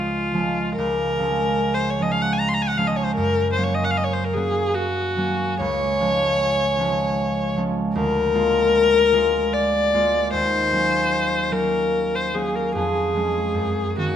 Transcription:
0.00 0.77 C#2 soft
0.00 0.32 F3 soft
0.00 0.33 G#3 soft
0.00 0.34 C#4 soft
0.00 0.75 F4 medium
0.34 1.18 F3 soft
0.34 1.18 G#3 soft
0.34 1.19 C#4 soft
0.76 3.21 C#2 soft
0.76 1.76 A#4 medium
1.19 1.99 F3 soft
1.19 1.99 G#3 soft
1.19 1.99 C#4 soft
1.74 1.91 C5 medium
1.90 2.04 C#5 soft
2.00 2.77 F3 soft
2.00 2.77 G#3 soft
2.00 2.77 C#4 soft
2.00 2.13 D#5 soft
2.12 2.24 F5 soft
2.22 2.34 F#5 medium
2.33 2.41 G#5 soft
2.40 2.50 A#5 soft
2.49 2.55 C6 soft
2.54 2.64 A#5 soft
2.62 2.70 G#5 soft
2.68 2.79 F#5 soft
2.77 3.20 F3 soft
2.77 3.21 G#3 soft
2.77 3.56 C#4 soft
2.77 2.89 F5 medium
2.87 2.98 D#5 soft
2.96 3.06 C#5 soft
3.05 3.15 C5 soft
3.16 5.63 F#2 soft
3.16 3.51 A#4 medium
3.53 4.35 F#3 soft
3.53 3.65 C5 medium
3.57 4.35 A#3 soft
3.57 4.36 C#4 soft
3.64 3.76 C#5 medium
3.75 3.86 D#5 medium
3.84 3.92 F#5 medium
3.91 3.99 F5 medium
3.97 4.05 D#5 medium
4.04 4.15 C#5 medium
4.13 4.26 C5 soft
4.25 4.35 A#4 soft
4.34 5.16 F#3 soft
4.34 5.17 A#3 soft
4.34 5.17 C#4 soft
4.34 4.76 G#4 medium
4.74 5.59 F#4 medium
5.17 5.63 F#3 soft
5.17 5.63 A#3 soft
5.17 6.00 C#4 soft
5.60 7.98 C#2 soft
5.60 7.52 C#5 medium
6.00 6.78 F3 soft
6.00 6.78 G#3 soft
6.00 6.79 C#4 soft
6.79 7.55 F3 soft
6.79 7.56 G#3 soft
6.79 7.56 C#4 soft
7.57 10.36 F3 soft
7.57 8.32 G#3 soft
7.57 7.99 C#4 soft
7.95 10.35 D2 soft
7.95 9.54 A#4 medium
8.34 9.11 G#3 soft
8.34 9.12 A#3 soft
8.34 9.12 F4 soft
9.12 9.93 G#3 soft
9.12 9.93 A#3 soft
9.12 9.93 F4 soft
9.53 10.32 D5 medium
9.94 10.35 G#3 soft
9.94 10.71 A#3 soft
9.94 10.36 F4 soft
10.33 12.78 D#2 soft
10.33 11.54 C5 medium
10.72 11.50 F#3 soft
10.72 11.51 A#3 soft
10.72 11.51 C#4 soft
11.51 12.33 F#3 soft
11.51 12.34 A#3 soft
11.51 12.34 C#4 soft
11.51 12.17 A#4 medium
12.16 12.35 C5 medium
12.34 12.78 F#3 soft
12.34 12.78 A#3 soft
12.34 13.14 C#4 soft
12.34 12.57 G#4 medium
12.55 12.75 A#4 medium
12.75 13.59 F2 soft
12.75 13.95 G#4 medium
13.14 13.59 F3 soft
13.14 13.59 G#3 soft
13.14 13.96 C#4 soft
13.54 14.15 F#2 soft
13.97 14.15 D#3 soft
13.97 14.15 A#3 soft
13.97 14.15 C#4 soft
13.97 14.15 F#4 soft

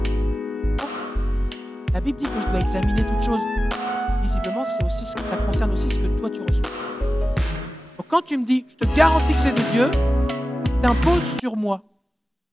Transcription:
0.00 0.31 G#1 loud
0.00 0.86 G#3 loud
0.00 0.86 B3 medium
0.00 0.87 D#4 medium
0.00 0.91 F#4 loud
0.05 closed hi-hat medium
0.63 0.76 G#1 medium
0.79 clap loud
0.79 closed hi-hat medium
1.15 1.46 F#1 loud
1.52 closed hi-hat medium
1.88 kick medium
2.23 2.33 G#1 soft
2.23 2.69 G#3 medium
2.23 2.70 B3 medium
2.23 2.70 D#4 medium
2.23 2.71 F#4 medium
2.23 2.65 F#5 medium
2.23 clap loud
2.23 closed hi-hat medium
2.46 2.59 G#1 medium
2.61 3.35 G#5 loud
2.61 kick medium
2.61 closed hi-hat medium
2.83 2.96 F1 medium
2.83 kick loud
2.96 3.29 F#1 loud
2.96 3.88 A3 medium
2.96 3.88 B3 medium
2.96 3.89 E4 medium
2.96 3.89 G#4 medium
2.96 kick loud
2.96 closed hi-hat medium
3.36 3.59 A5 loud
3.55 3.69 E1 medium
3.55 3.72 G#5 loud
3.71 4.26 F#5 loud
3.71 clap loud
3.71 closed hi-hat medium
4.08 4.39 F#1 loud
4.30 4.99 E5 loud
4.44 closed hi-hat medium
4.80 kick medium
5.03 5.17 E5 medium
5.15 5.26 A1 soft
5.15 5.53 A3 medium
5.15 5.52 B3 medium
5.15 5.54 E4 medium
5.15 5.55 G#4 medium
5.15 5.72 D#5 medium
5.15 clap loud
5.15 closed hi-hat medium
5.39 5.52 A1 medium
5.52 6.16 G#1 loud
5.52 6.71 G#3 medium
5.52 6.72 B3 medium
5.52 6.72 D#4 medium
5.52 kick medium
5.52 closed hi-hat medium
5.56 6.63 F#4 medium
5.91 closed hi-hat medium
6.48 6.61 G#1 medium
6.48 kick medium
6.63 6.99 F#4 medium
6.63 6.98 B4 medium
6.63 clap loud
6.63 closed hi-hat medium
7.00 7.32 F#1 loud
7.00 7.20 G#4 medium
7.00 7.20 C#5 medium
7.21 7.56 G#4 medium
7.21 7.56 D#5 medium
7.37 kick loud
7.37 snare medium
8.81 9.46 C#2 loud
8.81 11.40 C#3 medium
8.81 9.16 B3 medium
8.81 11.40 B3 medium
8.81 9.16 C#4 medium
8.81 11.40 E4 medium
8.81 9.17 E4 medium
8.81 9.29 G#5 loud
8.81 kick loud
8.81 closed hi-hat medium
8.81 crash loud
8.85 9.18 G#4 medium
9.19 10.53 F#5 medium
9.19 closed hi-hat medium
9.33 9.50 F#5 loud
9.39 10.16 B3 medium
9.39 10.17 C#4 medium
9.39 10.18 E4 medium
9.39 10.18 G#4 medium
9.52 9.59 D#5 medium
9.56 9.95 E5 loud
9.56 snare loud
9.56 closed hi-hat medium
9.93 10.24 B1 loud
9.93 10.67 C#5 medium
9.93 closed hi-hat medium
10.29 11.40 E5 medium
10.29 closed hi-hat medium
10.64 11.15 B1 loud
10.64 11.32 B3 medium
10.64 11.33 C#4 medium
10.64 11.34 E4 medium
10.64 11.34 B4 medium
10.64 kick medium
10.64 closed hi-hat medium
10.88 cross-stick loud
11.03 snare loud
11.03 closed hi-hat medium

